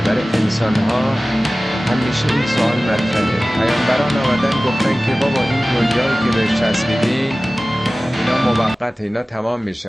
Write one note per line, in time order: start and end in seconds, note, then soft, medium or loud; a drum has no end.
0.00 0.20 D1 medium
0.00 1.15 D2 medium
0.00 1.15 A2 medium
0.00 1.16 D3 medium
0.00 1.16 A3 medium
0.00 1.15 F4 medium
0.05 0.18 D2 medium
0.05 0.18 A2 medium
0.05 kick medium
0.19 0.32 D2 medium
0.19 0.32 A2 medium
0.33 0.55 D1 medium
0.33 0.59 D2 medium
0.33 0.59 A2 medium
0.33 snare loud
0.33 china medium
0.61 0.82 D1 medium
0.61 0.75 D2 medium
0.61 0.74 A2 medium
0.75 0.89 D2 medium
0.75 0.89 A2 medium
0.75 kick medium
0.89 1.11 D1 medium
0.89 1.15 D2 medium
0.89 1.15 A2 medium
0.89 kick medium
0.89 china medium
1.16 1.38 C2 medium
1.16 1.29 D2 medium
1.16 1.30 A2 medium
1.16 1.29 D3 loud
1.16 1.43 A3 medium
1.16 1.43 F4 medium
1.31 1.43 D2 medium
1.31 1.44 A2 medium
1.44 1.66 D1 medium
1.44 1.71 D2 medium
1.44 1.71 A2 loud
1.44 1.71 D3 loud
1.44 3.39 A3 medium
1.44 3.39 F4 medium
1.44 kick loud
1.44 china medium
1.71 1.93 D1 medium
1.71 1.86 D2 medium
1.71 1.85 A2 medium
1.87 2.00 D2 medium
1.87 2.00 A2 medium
1.87 kick medium
2.00 2.43 D1 medium
2.00 2.26 D2 medium
2.00 2.26 A2 medium
2.00 china medium
2.29 2.42 D2 medium
2.29 2.42 A2 medium
2.29 3.11 C5 loud
2.29 kick medium
2.43 2.55 D2 medium
2.43 2.55 A2 medium
2.56 2.77 A1 medium
2.56 2.81 D2 medium
2.56 2.81 A2 medium
2.56 snare loud
2.56 china medium
2.84 3.06 D1 medium
2.84 2.97 D2 medium
2.84 2.96 A2 medium
2.98 3.11 D2 medium
2.98 3.10 A2 medium
2.98 kick medium
3.11 3.34 D1 medium
3.11 3.37 D2 medium
3.11 3.37 A2 medium
3.11 3.39 A4 medium
3.11 kick medium
3.11 snare medium
3.27 high tom medium
3.39 3.60 E1 medium
3.39 3.52 E2 medium
3.39 3.52 B2 medium
3.39 3.53 E3 medium
3.39 3.68 E4 medium
3.39 mid tom medium
3.53 3.66 E2 medium
3.53 3.67 B2 medium
3.53 floor tom medium
3.67 3.89 D1 medium
3.67 3.93 D2 medium
3.67 3.94 A2 medium
3.67 3.94 D3 loud
3.67 5.62 A3 medium
3.67 3.96 D4 loud
3.67 5.62 F4 medium
3.67 crash loud
3.67 china medium
3.67 splash medium
3.95 4.16 D1 medium
3.95 4.08 D2 medium
3.95 4.08 A2 medium
4.10 4.22 D2 medium
4.10 4.23 A2 medium
4.10 kick medium
4.24 4.66 D1 medium
4.24 4.49 D2 medium
4.24 4.49 A2 medium
4.24 4.39 C6 loud
4.24 china medium
4.39 4.53 D6 medium
4.51 4.66 D2 medium
4.51 4.65 A2 medium
4.51 4.68 C6 loud
4.51 kick medium
4.67 4.78 D2 medium
4.67 4.79 A2 medium
4.67 4.80 A5 medium
4.79 5.00 D1 medium
4.79 5.05 D2 medium
4.79 5.05 A2 medium
4.79 4.93 C6 medium
4.79 snare loud
4.79 china medium
4.93 5.07 A5 medium
5.06 5.28 D1 medium
5.06 5.21 D2 medium
5.06 5.20 A2 medium
5.06 5.21 G5 medium
5.21 5.33 D2 medium
5.21 5.33 A2 medium
5.21 5.36 A5 medium
5.21 kick medium
5.34 5.57 D1 medium
5.34 5.60 D2 medium
5.34 5.60 A2 medium
5.34 5.49 G5 medium
5.34 kick medium
5.34 china medium
5.51 5.63 F5 medium
5.62 5.84 C2 medium
5.62 5.75 D2 medium
5.62 5.75 A2 medium
5.62 5.76 D3 loud
5.62 5.89 A3 medium
5.62 5.89 F4 medium
5.62 5.79 G5 medium
5.76 5.89 D2 medium
5.76 5.89 A2 medium
5.76 5.91 F5 loud
5.90 6.12 D1 medium
5.90 6.17 D2 medium
5.90 6.17 A2 medium
5.90 6.17 D3 loud
5.90 7.85 A3 medium
5.90 7.85 F4 loud
5.90 6.07 D5 medium
5.90 kick loud
5.90 china medium
6.07 6.22 F5 medium
6.18 6.41 D1 medium
6.18 6.31 D2 medium
6.18 6.30 A2 medium
6.18 6.34 D5 loud
6.32 6.45 D2 medium
6.32 6.45 A2 medium
6.32 6.47 C5 loud
6.32 kick medium
6.46 6.90 D1 medium
6.46 6.71 D2 medium
6.46 6.71 A2 medium
6.46 6.74 D5 medium
6.46 china medium
6.74 6.88 D2 medium
6.74 6.88 A2 medium
6.74 7.02 D5 loud
6.74 kick medium
6.89 7.02 D2 medium
6.89 7.03 A2 medium
7.02 7.24 A1 medium
7.02 7.28 D2 medium
7.02 7.28 A2 medium
7.02 snare loud
7.02 china medium
7.30 7.51 D1 medium
7.30 7.45 D2 medium
7.30 7.44 A2 medium
7.30 7.58 A5 medium
7.44 7.58 D2 medium
7.44 7.58 A2 medium
7.44 kick medium
7.57 7.86 D1 medium
7.57 7.84 D2 medium
7.57 7.84 A2 medium
7.57 7.85 C6 loud
7.57 kick medium
7.57 china medium
7.85 8.07 E1 medium
7.85 7.99 E2 medium
7.85 7.99 B2 medium
7.85 7.99 E3 loud
7.85 kick loud
7.85 crash loud
8.00 8.13 E2 medium
8.00 8.14 B2 medium
8.13 8.35 D1 medium
8.13 8.40 D2 loud
8.13 8.40 A2 loud
8.13 8.40 D3 loud
8.13 8.74 A3 medium
8.13 8.74 F4 medium
8.13 china medium
8.27 8.68 D6 medium
8.41 8.63 D1 medium
8.41 8.55 D2 medium
8.41 8.55 A2 medium
8.56 8.70 D2 medium
8.56 8.70 A2 medium
8.56 kick medium
8.69 8.74 D1 medium
8.69 8.74 D2 medium
8.69 8.74 A2 medium
8.69 8.74 A5 loud
8.69 china medium